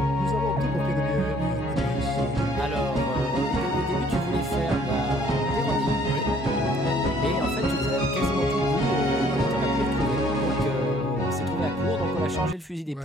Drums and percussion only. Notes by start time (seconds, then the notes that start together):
1.77 concert bass drum, snare, crash
2.17 snare
2.36 concert bass drum, snare
2.75 snare
2.95 concert bass drum, snare
3.35 snare
3.53 concert bass drum, snare
4.12 concert bass drum, snare
4.52 snare
4.70 concert bass drum, snare
5.09 snare
5.29 concert bass drum, snare
5.68 snare
5.87 concert bass drum, snare
6.46 concert bass drum, snare, crash
6.85 snare
7.05 concert bass drum, snare
7.43 snare
7.63 concert bass drum, snare
8.02 snare
8.22 concert bass drum, snare
8.80 concert bass drum, snare
9.20 snare
9.39 concert bass drum, snare
9.79 snare
9.99 concert bass drum, snare
10.59 concert bass drum, snare